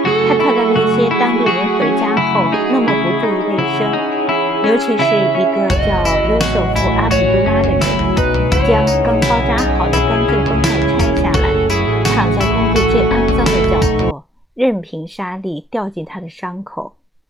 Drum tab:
TB |----------------|----------------|x-x-x-x-x---x-x-|x-x-x-x-x---x-x-|
SD |----------------|----------------|----o-------o---|----o-------o---|
FT |----------------|----------------|o-----o-o--o-o-o|o-----o-o--o-o-o|
BD |----------------|----------------|o-------------o-|o-------------o-|

TB |x-x-x-x-x---x-x-|
SD |----o-------o---|
FT |o-----o-o--o-o-o|
BD |o-------------o-|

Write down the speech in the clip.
他看到那些当地人回家后那么不注意卫生，尤其是一个叫优瑟夫·阿卜杜拉的人，将刚包扎好的干净绷带拆下来，躺在工地最肮脏的角落，任凭沙粒掉进他的伤口。